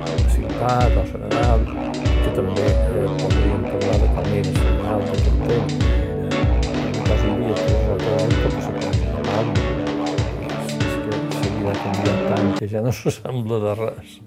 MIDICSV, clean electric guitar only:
0, 0, Header, 1, 2, 480
1, 0, Start_track
1, 0, Key_signature, 2, "minor"
1, 0, Tempo, 625000
1, 1581, Time_signature, 4, 2, 24, 8
1, 9669, End_track
2, 0, Start_track
2, 0, Title_t, "Clean electric guitar"
2, 0, Program_c, 0, 27
2, 618, Note_on_c, 0, 62, 85
2, 621, Note_on_c, 0, 66, 67
2, 624, Note_on_c, 0, 69, 66
2, 628, Note_on_c, 0, 73, 74
2, 728, Note_off_c, 0, 62, 0
2, 728, Note_off_c, 0, 66, 0
2, 728, Note_off_c, 0, 69, 0
2, 728, Note_off_c, 0, 73, 0
2, 1006, Note_on_c, 0, 73, 82
2, 1011, Note_on_c, 0, 69, 63
2, 1014, Note_on_c, 0, 66, 65
2, 1019, Note_on_c, 0, 62, 70
2, 1075, Note_off_c, 0, 62, 0
2, 1075, Note_off_c, 0, 66, 0
2, 1075, Note_off_c, 0, 69, 0
2, 1075, Note_off_c, 0, 73, 0
2, 1574, Note_on_c, 0, 62, 64
2, 1579, Note_on_c, 0, 66, 62
2, 1583, Note_on_c, 0, 69, 64
2, 1588, Note_on_c, 0, 74, 71
2, 1743, Note_off_c, 0, 62, 0
2, 1743, Note_off_c, 0, 66, 0
2, 1743, Note_off_c, 0, 69, 0
2, 1743, Note_off_c, 0, 74, 0
2, 2537, Note_on_c, 0, 62, 98
2, 2541, Note_on_c, 0, 66, 85
2, 2544, Note_on_c, 0, 69, 72
2, 2547, Note_on_c, 0, 71, 89
2, 2648, Note_off_c, 0, 62, 0
2, 2648, Note_off_c, 0, 66, 0
2, 2648, Note_off_c, 0, 69, 0
2, 2648, Note_off_c, 0, 71, 0
2, 3497, Note_on_c, 0, 62, 95
2, 3500, Note_on_c, 0, 66, 82
2, 3503, Note_on_c, 0, 69, 78
2, 3506, Note_on_c, 0, 73, 88
2, 3607, Note_off_c, 0, 69, 0
2, 3608, Note_off_c, 0, 62, 0
2, 3608, Note_off_c, 0, 66, 0
2, 3608, Note_off_c, 0, 73, 0
2, 4457, Note_on_c, 0, 62, 81
2, 4462, Note_on_c, 0, 66, 74
2, 4466, Note_on_c, 0, 69, 73
2, 4469, Note_on_c, 0, 73, 81
2, 4568, Note_off_c, 0, 62, 0
2, 4568, Note_off_c, 0, 66, 0
2, 4568, Note_off_c, 0, 73, 0
2, 4569, Note_off_c, 0, 69, 0
2, 4848, Note_on_c, 0, 73, 84
2, 4852, Note_on_c, 0, 69, 65
2, 4854, Note_on_c, 0, 66, 66
2, 4857, Note_on_c, 0, 62, 66
2, 4916, Note_off_c, 0, 62, 0
2, 4916, Note_off_c, 0, 66, 0
2, 4916, Note_off_c, 0, 69, 0
2, 4916, Note_off_c, 0, 73, 0
2, 5418, Note_on_c, 0, 62, 72
2, 5420, Note_on_c, 0, 66, 67
2, 5424, Note_on_c, 0, 69, 68
2, 5427, Note_on_c, 0, 74, 76
2, 5583, Note_off_c, 0, 66, 0
2, 5583, Note_off_c, 0, 74, 0
2, 5584, Note_off_c, 0, 62, 0
2, 5584, Note_off_c, 0, 69, 0
2, 6376, Note_on_c, 0, 62, 90
2, 6381, Note_on_c, 0, 66, 79
2, 6384, Note_on_c, 0, 69, 77
2, 6389, Note_on_c, 0, 71, 93
2, 6488, Note_off_c, 0, 62, 0
2, 6488, Note_off_c, 0, 66, 0
2, 6488, Note_off_c, 0, 69, 0
2, 6488, Note_off_c, 0, 71, 0
2, 7334, Note_on_c, 0, 62, 82
2, 7339, Note_on_c, 0, 66, 81
2, 7343, Note_on_c, 0, 69, 69
2, 7348, Note_on_c, 0, 73, 73
2, 7447, Note_off_c, 0, 62, 0
2, 7447, Note_off_c, 0, 66, 0
2, 7447, Note_off_c, 0, 69, 0
2, 7447, Note_off_c, 0, 73, 0
2, 8297, Note_on_c, 0, 62, 93
2, 8299, Note_on_c, 0, 66, 73
2, 8303, Note_on_c, 0, 69, 65
2, 8307, Note_on_c, 0, 73, 83
2, 8407, Note_off_c, 0, 66, 0
2, 8408, Note_off_c, 0, 62, 0
2, 8408, Note_off_c, 0, 69, 0
2, 8408, Note_off_c, 0, 73, 0
2, 9256, Note_on_c, 0, 62, 89
2, 9260, Note_on_c, 0, 66, 75
2, 9263, Note_on_c, 0, 69, 78
2, 9267, Note_on_c, 0, 73, 87
2, 9368, Note_off_c, 0, 62, 0
2, 9368, Note_off_c, 0, 66, 0
2, 9368, Note_off_c, 0, 69, 0
2, 9368, Note_off_c, 0, 73, 0
2, 9669, End_track
0, 0, End_of_file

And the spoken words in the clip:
a ciutat o a Serenal, que també eh, podríem parlar de com era Serenal d'aquell temps, vull dir, era, era una cosa, hi havia tres hotels en tota la platja de Palma, i és, és que la vida ha canviat tant que ja no s'assembla de res.